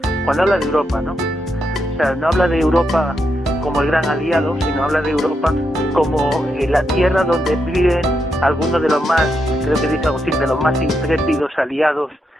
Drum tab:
CC |----------------|----------------|----------------|----------------|
SH |x-x-x-x-x-x-x-x-|x-x-x-x-x-x-x-x-|x-x-x-x-x-xxx-xx|x-xxx-xxx-x-----|
SD |----r-------r---|----r----r--r---|----r----r--r---|----r----r--o-oo|
BD |o-----o---------|o-----o-o-------|o-----o---------|o-----o-o-------|

CC |x---------------|
SH |-xxxxxxxxx-xxx-x|
SD |----o-------o---|
BD |o-----o---------|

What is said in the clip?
cuando habla de Europa, ¿no? O sea, no habla de Europa como el gran aliado, sino habla de Europa como eh, la tierra donde viven algunos de los más, creo que dice algo así, de los más intrépidos aliados